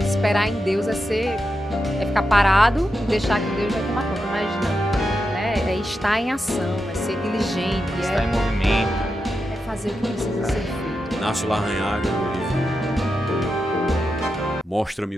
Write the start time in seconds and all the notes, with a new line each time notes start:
Already playing: C3 G3 A#3 C4 D4
0.00 G2 D5, kick, hi-hat pedal, ride
0.33 F5
0.46 F2, kick, ride
0.52 D5
0.78 G3 C4 D4
0.92 D#2, kick, hi-hat pedal, ride
1.23 G5, ride
1.38 D2 A3, kick, ride
1.70 G3 C4 D4 F5, snare
1.84 C2, kick, hi-hat pedal, ride
1.90 D5
2.19 F5
2.31 G1, kick, ride
2.36 F5
2.77 A1, hi-hat pedal
2.93 snare
3.08 snare
3.23 A#1 C3 F3 G3 A#3 C4 D4 G4, kick, crash
3.29 F3 G3 C4 D4 F4 C5
3.69 D2 G3 D4, kick, snare, hi-hat pedal, ride
3.73 F3 C4 F4 G4 D5
4.01 ride
4.15 F2 D#5, kick, ride
4.20 G3 D4 F4 G4 C5 F5
4.62 G2 G3 D4 G4 C5, kick, snare, hi-hat pedal, ride
4.66 F4 D5 G5
4.93 B2 D#3 F#3 G#3 A#3 B3 D#4 F#4 G#4 B4 D#5, kick, crash
4.97 G#5
5.09 G#2 D#3 G#3 B3 F#4
5.55 D#2, kick, snare, hi-hat pedal, ride
5.85 ride
6.01 F2 C#3 G#3 G#4, kick, ride
6.48 G2 F3 B3 C#4 D#4 G#4, kick, snare, hi-hat pedal, ride
6.78 muted upright bass stroke, ride
6.92 F#2 F#3 A#3 C#4 B4 F5, kick, ride
6.97 C#3 F#3 A#3 C4 F4 F#4 G#4 C5
7.40 F2 A#3 C#4 F4 C#5, kick, snare, hi-hat pedal, ride
7.45 C#3 F#4
7.71 kick, ride
7.87 C#2 A#3 C#4 F#4 A#4 F5, kick, ride
8.18 kick
8.33 F#1 A#3 C#4 F4 F#4 A#4 F5, kick, snare, hi-hat pedal, ride
8.64 G3 A#3 D4 E4 F#4 G4 G5, kick, crash
8.69 E4 A#4 D5
8.79 E1 D3 G3 E4
9.11 muted upright bass stroke
9.25 G1, kick, snare, hi-hat pedal, ride
9.56 ride
9.72 A1 C#3 A3 G4
9.87 snare
10.03 snare
10.18 A#1 G3 A#3 C#4 E4 A4, snare, hi-hat pedal
10.49 kick, crash
10.64 D2 C3 F3 A3 C4 F4, kick
10.68 D4 C5
11.10 F2 F3 A3 C4 D4 A4, kick, snare, hi-hat pedal, ride
11.14 F4 D5
11.42 ride
11.56 A2 A3 C4 D4 F4 A4 C5 F5, kick, ride
11.72 F2
11.88 D2
12.03 A#2 F3 A3 C4 D4 D#4 G4 A4 C5 G5, kick, snare, hi-hat pedal, ride
12.34 C3 F3 A3 F4 C5 A5, ride
12.38 D5
12.49 C3 G3 A#3 D#4 G4 D5, kick, ride
12.66 snare
12.81 snare
12.96 G2 G3 A#3 D#4 G4 D5 D#5, kick, snare, hi-hat pedal, ride
13.27 F3 A3 C4 D#4 G4, ride
13.42 F2 D#3 G3 A3 C4 D#4 F4 G4 A4 C5 G5, kick, ride
13.73 F3 A3 C4 D#4 G4
13.88 D#2 C3 D#3 A3 G4 C5 D#5 A5, kick, snare, hi-hat pedal, ride
14.18 D#3 A3 C4 A4 D#5 G5 C6, muted upright bass stroke, ride
14.34 D2 D3 F3 G3 A#3 C4 D4 F4 G4 C5, kick, ride